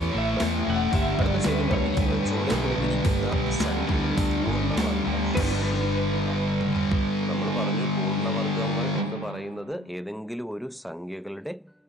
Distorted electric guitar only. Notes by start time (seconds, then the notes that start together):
Already playing: E3 A3
0.13 E3 A3
0.39 A2 E3 A3
0.66 E3 A3
0.90 G2 D3
0.94 G3
1.18 D3 G3
1.70 D3 G3
2.23 D3 G3
2.49 G2 D3 G3
2.76 G3
2.80 D3
3.03 G2 D3 G3
3.30 D3 G3
3.87 D3 G3
4.45 D3 G3
4.75 G2 D3 G3
5.04 D3 G3
5.35 G2 D3
5.40 G3